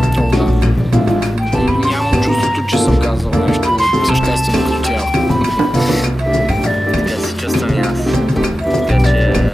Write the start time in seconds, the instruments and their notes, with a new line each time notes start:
Already playing: upright bass B1, flute A5
0.03 high bongo, high conga, high timbale, maracas
0.18 high conga, high timbale
0.32 grand piano A3 C#4 D4 F#4, high bongo, high conga, high timbale, low timbale, claves, maracas
0.40 grand piano A3 C#4 D4 F#4
0.47 upright bass A#1, high bongo, maracas
0.62 high bongo, low conga, high timbale, claves, maracas
0.77 upright bass A#1, grand piano D5, high bongo, low conga
0.92 upright bass A1, grand piano G#3 D4 E4 F4 E5, high bongo, low bongo, low conga, high timbale, low timbale, maracas
1.07 grand piano G#3 D4 E4 F4 G#5, high bongo, low conga, high timbale, maracas
1.22 high bongo, high conga, high timbale, claves, maracas
1.38 flute G5, high conga, high timbale
1.52 grand piano B3 C4 E4 G4, flute A5, high bongo, high conga, low timbale, maracas
1.60 grand piano B3 C4 E4 G4
1.67 upright bass E2, flute B5, high bongo, high conga, high timbale, claves, maracas
1.83 flute C6, high bongo, high conga, high timbale, maracas
1.98 flute A5, high bongo, high conga
2.12 upright bass G2, grand piano B3 C4 E4 G4, high bongo, low bongo, high conga, high timbale, low timbale, claves, maracas
2.26 grand piano B3 C4 E4 G4, flute A#5, high bongo, high conga, maracas
2.43 high bongo, high conga, high timbale, maracas
2.58 high conga, high timbale
2.72 grand piano A#3 D4 F4 A4, high bongo, high conga, high timbale, low timbale, claves, maracas
2.79 grand piano A#3 D4 F4 A4
2.87 upright bass C2, high bongo, high conga, maracas
3.03 high bongo, high conga, high timbale, claves, maracas
3.17 upright bass E2, high bongo, high conga
3.32 upright bass F2, grand piano A#3 D4 E4 A4, high bongo, low bongo, high conga, high timbale, low timbale, maracas
3.47 grand piano A#3 D4 E4 A4, high bongo, high conga, high timbale, maracas
3.63 flute B5, high bongo, high conga, high timbale, claves, maracas
3.78 flute C6, high conga, high timbale, maracas
3.92 grand piano C4 E4 G4 A4, high bongo, high conga, low timbale, maracas
4.01 grand piano C4 E4 G4 A4
4.08 upright bass C2, flute A5, high bongo, high conga, high timbale, claves, maracas
4.23 high bongo, high conga, high timbale, maracas
4.39 high bongo, high conga
4.53 upright bass D2, grand piano C4 E4 G4 A4, high bongo, low bongo, high conga, high timbale, low timbale, claves, maracas
4.68 grand piano C4 E4 G4 A4, flute A5, high bongo, high conga, maracas
4.84 flute G5, high bongo, high conga, high timbale, maracas
4.99 flute G5, high conga, high timbale, maracas
5.14 grand piano C4 E4 F4 G4, high bongo, high conga, high timbale, low timbale, claves, maracas
5.21 grand piano C4 E4 F4 G4
5.28 upright bass G1, flute B5, high bongo, high conga, maracas
5.44 high bongo, high conga, high timbale, claves, maracas
5.59 low bongo, high conga, high timbale
5.74 upright bass C2, grand piano B3 D4 F4 A4, low bongo, high conga, maracas
5.89 grand piano B3 D4 F4 A4, low bongo, high conga, low timbale, maracas
6.04 high bongo, high conga, high timbale, claves, maracas
6.19 flute E5, high conga, high timbale
6.26 grand piano A3 D4 E4 G4
6.33 high bongo, high conga, low timbale, maracas
6.48 upright bass G2, flute G5, high conga, low conga, high timbale, claves, maracas
6.57 grand piano A3 D4 E4 G4
6.63 flute D5, high bongo, high conga, low conga, high timbale, maracas
6.79 high bongo, high conga
6.86 grand piano A3 D4 E4 G4
6.93 upright bass F2, high bongo, low bongo, high conga, high timbale, low timbale, claves, maracas
7.09 high bongo, high conga, maracas
7.16 grand piano A3 D4 E4 G4
7.24 high bongo, high conga, high timbale, maracas
7.39 high conga, high timbale, maracas
7.47 grand piano A3 C4 D#4 G4
7.53 high bongo, high conga, high timbale, low timbale, claves, maracas
7.69 upright bass C2, high bongo, high conga, maracas
7.76 grand piano A3 C4 D#4 F4
7.83 high bongo, high conga, high timbale, claves, maracas
7.99 grand piano D#5, high bongo, high conga
8.06 grand piano A3 C4 D#4 G4
8.13 upright bass E2, grand piano G5, high bongo, low bongo, high conga, high timbale, low timbale, maracas
8.29 high bongo, high conga, high timbale, maracas
8.36 grand piano A3 C4 D#4 G4
8.44 high bongo, high conga, high timbale, claves, maracas
8.59 flute E5, high conga, high timbale
8.66 grand piano B3 D4 E4 G4
8.73 high bongo, high conga, low timbale, maracas
8.88 upright bass B1, flute G5, high bongo, high conga, low conga, high timbale, claves, maracas
8.96 grand piano B3 D4 E4 G4
9.04 flute D5, high bongo, high conga, low conga, high timbale, maracas
9.20 high bongo, high conga
9.27 grand piano B3 D4 E4 G4
9.34 upright bass A#1, high bongo, low bongo, high conga, high timbale, low timbale, claves, maracas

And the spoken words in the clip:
О, да. И нямам чувството, че съм казал нещо съществено като цяло. Така се чувствам и аз. Така че...